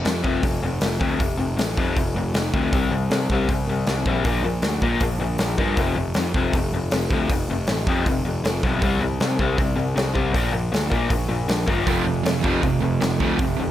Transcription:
0.05 F2 C3, snare, open hi-hat
0.23 F1 F2 C3 F3, kick
0.43 F1 F2 C3, kick, open hi-hat
0.63 F1 F2 C3
0.81 F1 F2 C3, snare, open hi-hat
1.00 D2 F2 C3 F3, kick
1.20 F1 F2 C3, kick, open hi-hat
1.38 F1 F2 C3
1.57 A1 F2 C3, snare, open hi-hat
1.77 F2 C3 F3, kick
1.97 F1 F2 C3, kick, open hi-hat
2.15 F1 F2 C3
2.34 F1 F2 C3, snare, open hi-hat
2.54 D2 F2 C3 F3, kick
2.73 C2 C3 G3 C4, kick, open hi-hat
2.91 C2 C3 G3
3.10 C3 G3, snare, open hi-hat
3.30 C2 C3 G3 C4, kick
3.49 C2 C3 G3, kick, open hi-hat
3.68 C2 C3 G3
3.87 C2 C3 G3, snare, open hi-hat
4.06 A#1 C3 G3 C4, kick
4.24 A#1 A#2 F3 A#3, kick, open hi-hat
4.43 A#1 A#2 F3
4.62 D2 A#2 F3, snare, open hi-hat
4.82 A#2 F3 A#3, kick
5.00 A#1 A#2 F3, kick, open hi-hat
5.20 A#1 A#2 F3
5.38 A#1 A#2 F3, snare, open hi-hat
5.58 G2 A#2 F3 A#3, kick
5.76 F1 F2 C3 F3, kick, open hi-hat
5.96 F1 F2 C3
6.14 F2 C3, snare, open hi-hat
6.34 F1 F2 C3 F3, kick
6.53 F1 F2 C3, kick, open hi-hat
6.73 F1 F2 C3
6.91 F1 F2 C3, snare, open hi-hat
7.11 D2 F2 C3 F3, kick
7.29 F1 F2 C3, kick, open hi-hat
7.50 F1 F2 C3
7.67 A1 F2 C3, snare, open hi-hat
7.87 F2 C3 F3, kick
8.06 F1 F2 C3, kick, open hi-hat
8.25 F1 F2 C3
8.44 F1 F2 C3, snare, open hi-hat
8.63 B1 F2 C3 F3, kick
8.82 C2 C3 G3 C4, kick, open hi-hat
9.00 C2 C3 G3
9.20 C3 G3, snare, open hi-hat
9.39 C2 C3 G3 C4, kick
9.58 C2 C3 G3, kick, open hi-hat
9.76 C2 C3 G3
9.96 C2 C3 G3, snare, open hi-hat
10.14 C2 C3 G3 C4, kick
10.33 A#1 A#2 F3 A#3, kick, open hi-hat
10.53 A#1 A#2 F3
10.72 D2 A#2 F3, snare, open hi-hat
10.90 A#2 F3 A#3, kick
11.10 A#1 A#2 F3, kick, open hi-hat
11.29 A#1 A#2 F3
11.48 A#1 A#2 F3, snare, open hi-hat
11.67 G1 A#2 F3 A#3, kick
11.86 F1 F2 C3 F3, kick, open hi-hat
12.05 F1 F2 C3
12.25 F2 C3, snare, open hi-hat
12.44 F1 F2 C3 F3, kick
12.63 F1 F2 C3, kick, open hi-hat
12.82 F1 F2 C3
13.01 F1 F2 C3, snare, open hi-hat
13.20 D2 F2 C3 F3, kick
13.39 F1 F2 C3, kick, open hi-hat
13.59 F1 F2 C3

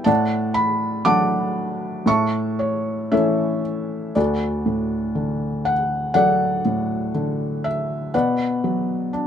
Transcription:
0.04 A2 D5 F#5 A5
0.54 B5
1.05 F#3 A3 D4 F#5 A5 D6
2.06 A2 E5 A5 C#6
2.59 C#5
3.11 E3 A3 C#4 A4 C#5 E5
4.15 D2 F#4 A4 D5
4.66 A2
5.15 D3
5.65 F#5
6.14 F#3 A4 D5 F#5
6.65 A2
7.14 D3
7.64 E5
8.14 B2 B4 D5 F#5
8.64 F#3
9.13 D4

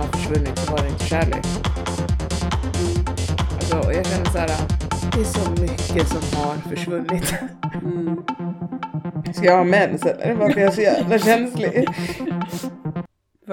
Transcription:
0.02 F1 C4, closed hi-hat
0.13 F1 F3, open hi-hat, high woodblock
0.24 F1 C4, closed hi-hat
0.35 F3, kick, closed hi-hat
0.46 F1 C4, closed hi-hat
0.57 F2, open hi-hat
0.67 F1 D#3, closed hi-hat, high woodblock
0.78 F3, kick, clap, closed hi-hat
0.89 F1 D#3, closed hi-hat
1.00 F1 F3, open hi-hat
1.11 F1 F3, closed hi-hat
1.22 F4, kick, closed hi-hat
1.33 F1 C4, closed hi-hat, high woodblock
1.43 F1 F3, open hi-hat
1.54 F1 C4, closed hi-hat
1.65 F3, kick, clap, closed hi-hat
1.76 F2 C4, closed hi-hat
1.87 F2, clap, open hi-hat, high woodblock
1.98 F2 D#3, closed hi-hat
2.09 F3, kick, closed hi-hat
2.20 D#1 D#3, closed hi-hat
2.30 D#1 F3, open hi-hat
2.41 D#1 F3, closed hi-hat
2.52 F4, kick, clap, closed hi-hat, high woodblock
2.63 F1 C4, closed hi-hat
2.74 F1 F3, open hi-hat
2.85 F1 C4, open hi-hat
2.96 F3, kick, closed hi-hat
3.07 F1 C4, closed hi-hat, high woodblock
3.17 F1, open hi-hat
3.28 F1 D#3, closed hi-hat
3.39 F3, kick, clap, closed hi-hat
3.50 F1 D#3, closed hi-hat
3.61 F1 F3, open hi-hat
3.72 F1 F3, high woodblock
3.83 F4, kick, closed hi-hat
3.94 F1 C4, closed hi-hat
4.04 F2 F3, open hi-hat
4.15 F1 C4, closed hi-hat
4.26 F3, kick, clap, closed hi-hat, high woodblock
4.37 F1 C4, closed hi-hat
4.48 F1, open hi-hat
4.59 F1 D#3, closed hi-hat
4.70 F3, kick, closed hi-hat
4.80 F1 D#3, closed hi-hat
4.91 F1 F3, open hi-hat, high woodblock
5.02 F1 F3, closed hi-hat
5.13 F4, kick, clap, closed hi-hat
5.24 F2 C4, closed hi-hat
5.35 F2 F3, clap, open hi-hat
5.46 F2 C4, closed hi-hat, high woodblock
5.57 F3, kick, closed hi-hat
5.67 F#1 C4, closed hi-hat
5.78 F1 F3, open hi-hat
5.89 F1 F3, closed hi-hat
6.00 D#3, kick, snare, clap, closed hi-hat
6.11 F1 A3, snare, closed hi-hat, high woodblock
6.22 F1 F3, open hi-hat
6.33 F1 F3, snare, open hi-hat
6.44 F3, high woodblock
6.54 D#3
6.65 F3
6.76 F3
6.87 F4
6.98 C4
7.09 F3, high woodblock
7.20 C4
7.30 F3
7.41 C4
7.63 D#3, high woodblock
7.74 F3
7.85 D#3
7.96 F3
8.07 F3
8.17 F4
8.28 C4, high woodblock
8.39 F3
8.50 C4
8.61 F3
8.72 C4
8.83 high woodblock
8.94 D#3
9.04 F3
9.15 D#3
9.26 F3
9.37 F3
9.48 F4, high woodblock
9.59 C4
9.70 F3
9.80 C4
9.91 F3
10.02 C4, high woodblock
10.24 D#3
10.35 F3
10.46 D#3
10.56 F3
10.67 F3, high woodblock
10.78 F4
10.89 C4
11.00 F3
11.11 C4
11.22 F3, high woodblock
11.33 C4
11.54 D#3
11.65 F3
11.76 D#3
11.87 F3, high woodblock
11.98 F3
12.09 F4
12.20 C4
12.30 F3
12.41 C4, high woodblock
12.52 F3
12.63 C4
12.85 D#3
12.96 F3

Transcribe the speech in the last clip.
har försvunnit så var det inte kärlek. Mm. Alltså och jag känner så här, det är så mycket som har försvunnit. Mm. Ska jag ha mens eller? Varför är jag så jävla känslig? För